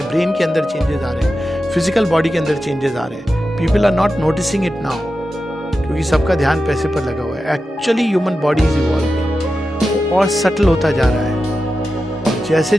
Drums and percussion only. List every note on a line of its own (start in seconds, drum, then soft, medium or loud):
0.40 closed hi-hat soft
0.81 kick medium
0.81 closed hi-hat soft
1.21 kick medium
1.21 closed hi-hat medium
1.63 closed hi-hat soft
2.05 closed hi-hat medium
2.45 cross-stick medium
2.45 closed hi-hat medium
2.87 closed hi-hat soft
3.27 kick medium
3.27 closed hi-hat soft
3.68 kick medium
3.68 closed hi-hat medium
4.09 closed hi-hat soft
4.51 closed hi-hat medium
4.90 cross-stick medium
4.90 closed hi-hat medium
5.32 closed hi-hat soft
5.73 kick medium
5.73 closed hi-hat soft
6.12 kick medium
6.12 closed hi-hat medium
6.54 closed hi-hat soft
6.96 closed hi-hat medium
8.59 kick loud
8.59 crash medium
8.59 tambourine soft
8.99 ride soft
8.99 tambourine medium
9.40 ride medium
9.80 snare loud
9.80 ride medium
9.80 tambourine medium
10.22 ride soft
10.22 tambourine medium
10.63 kick medium
10.63 ride medium
11.03 kick loud
11.03 ride medium
11.03 tambourine soft
11.44 ride soft
11.44 tambourine medium
11.84 ride medium
12.25 snare loud
12.25 ride medium
12.25 tambourine medium
12.66 ride soft
12.66 tambourine medium